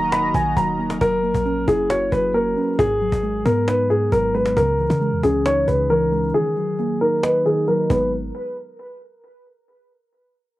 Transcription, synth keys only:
Already playing: D#3 F#3 A#3 D#4
0.12 D#5
0.34 D#3
0.57 F#3
0.79 A#3
1.01 F#3
1.23 A#3
1.46 C#4
1.67 E4
1.90 F#4
2.12 F#3
2.34 A#3
2.57 C#4
2.79 G#2
3.01 F#3
3.23 G#3
3.45 B3
3.67 D#4
3.90 G#2
4.12 F#3
4.34 G#3
4.57 C#3
4.79 E3
5.01 G#3
5.24 C#4
5.45 D#4
5.68 C#3
5.90 E3
6.12 G#3
6.35 D#3
6.57 F#3
6.79 A#3
7.02 D#4
7.24 D#5
7.45 D#3
7.68 F#3
7.90 F#3 G#3 B3 D#4

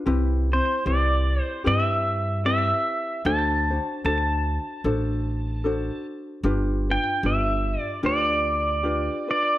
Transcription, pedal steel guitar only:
0.53 C5
0.87 D5
1.42 C5
1.67 E5
2.46 E5
3.26 A5
4.06 A5
6.91 G5
7.26 E5
7.80 D5
8.06 D5
9.31 D5

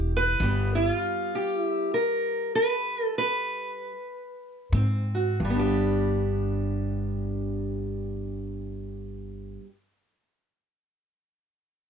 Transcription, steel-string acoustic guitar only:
Already playing: C3 E4 G4
0.17 B4
0.41 G2 G3 B3 G4
0.75 E4
0.89 F4
1.35 G4
1.61 E4
1.94 A#4
2.55 B4
3.04 A4
3.18 B4
4.74 G#2 C4
5.15 F#4
5.40 G2
5.45 G3
5.50 B3
5.54 D4
5.59 G4

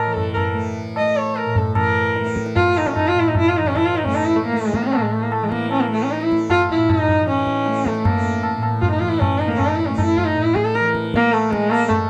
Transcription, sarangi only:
Already playing: A#4
0.13 A4
0.33 A#4
0.98 D#5
1.17 C#5
1.38 A#4
1.57 A4
1.75 A#4
2.56 F4
2.78 D#4
2.87 C#4
2.96 D#4
3.08 F4
3.19 E4
3.28 D#4
3.39 E4
3.49 F4
3.58 D#4
3.67 C#4
3.76 E4
3.85 F4
3.97 D#4
4.06 C#4
4.15 D#4
4.25 E4
4.36 A3
4.46 A#3
4.57 A3
4.66 G#3
4.75 A#3
4.83 C#4
4.93 A#3
5.02 G#3
5.12 A3
5.23 A#3
5.33 A3
5.43 G#3
5.50 A#3
5.71 C#4
5.80 A#3
5.91 A3
6.03 C#4
6.11 D#4
6.20 E4
6.50 F4
6.72 E4
6.90 D#4
7.29 C#4
7.86 A3
8.05 A#3
8.81 F4
8.91 D#4
9.00 F4
9.09 E4
9.19 C#4
9.39 D#4
9.48 A#3
9.57 C#4
9.67 D#4
9.76 E4
9.86 C#4
9.97 D#4
10.05 E4
10.17 F4
10.25 D#4
10.43 E4
10.54 G#4
10.64 A4
10.75 A#4
11.16 A#3
11.33 A3
11.51 G#3
11.70 A#3
11.88 A3

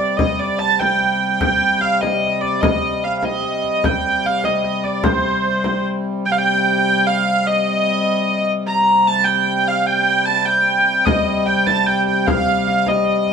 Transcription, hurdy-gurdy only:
Already playing: D5
0.17 D#5
0.40 D5
0.59 A5
0.80 G5
1.40 G5
1.81 F5
2.01 D#5
2.41 D5
2.61 D#5
3.04 F5
3.17 F5
3.25 D#5
3.85 G5
4.26 F5
4.45 D#5
4.64 D#5
4.84 D5
5.04 C5
6.26 G5
6.32 F5
6.39 G5
7.07 F5
7.47 D#5
8.67 A#5
9.07 A5
9.25 G5
9.68 F5
9.87 G5
10.26 A5
10.45 G5
11.05 D#5
11.46 G5
11.66 A5
11.86 G5
12.06 G5
12.27 F5
12.68 F5
12.88 D#5

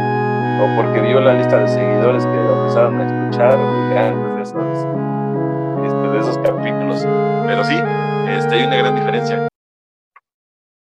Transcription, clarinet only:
0.00 B3
0.42 D#4
0.84 B3
1.26 D#4
1.68 B3
2.08 D#4
2.49 B3
2.89 D#4
3.30 B3
3.71 D#4
4.13 B3
4.54 E4
4.93 C#4
5.35 E4
5.76 C#4
6.17 E4
6.57 C#4
6.99 G#4
7.42 A#4
7.84 G#4
8.27 A#4
8.72 G#4
9.16 A#4

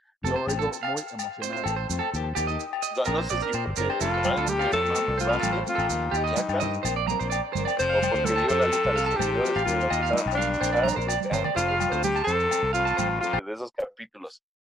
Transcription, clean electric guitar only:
0.24 A4
0.36 C5
0.59 A4
0.83 F5
1.42 C5
1.53 C5
1.64 A4
1.76 C5
1.99 A4
2.35 G4
2.47 D#5
2.83 D#5
3.06 A#4
3.18 C5
3.30 D5
3.42 A#4
3.54 C5
3.78 A#4
3.90 C5
4.02 A4
4.14 A4
4.38 A4
4.59 F5
4.72 A4
5.18 C5
5.29 F5
5.40 A4
5.53 C5
5.75 A4
6.11 G4
6.24 D#5
6.60 D#5
6.83 C5
6.96 D5
7.08 A#5
7.19 C5
7.30 D5
7.53 C5
7.65 D5
7.77 muted clean electric guitar stroke
7.90 F5
8.12 C5
8.36 A5
8.48 C5
8.96 F5
9.06 A5
9.19 C5
9.56 F5
9.90 D#5
10.03 F5
10.37 F5
10.61 C5
10.73 D5
10.83 A#5
10.96 C5
11.08 D5
11.33 C5
11.45 D5
11.56 C5
11.68 F5
11.92 C5
12.16 A5
12.27 C5
12.73 F5
12.85 A5
12.97 C5
13.33 C5

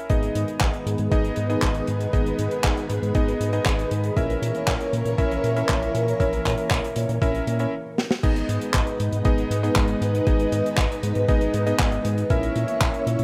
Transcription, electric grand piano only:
0.10 B3 D#4 G#4 D#5
1.11 B3 D#4 G#4 D#5
1.50 B3 D#4 G#4 D#5
2.13 B3 D#4 G#4 D#5
3.15 B3 D#4 G#4 D#5
3.53 B3 D#4 G#4 D#5
4.17 C#4 E4 A#4 E5
5.18 C#4 E4 A#4 E5
5.56 C#4 E4 A#4 E5
6.20 C#4 E4 A#4 E5
7.22 C#4 E4 A#4 E5
7.60 C#4 E4 A#4 E5
8.23 B3 D#4 G#4 D#5
9.25 B3 D#4 G#4 D#5
9.63 B3 D#4 G#4 D#5
10.27 B3 D#4 G#4 D#5
11.28 B3 D#4 G#4 D#5
11.67 B3 D#4 G#4 D#5
12.30 C#4 E4 A#4 E5

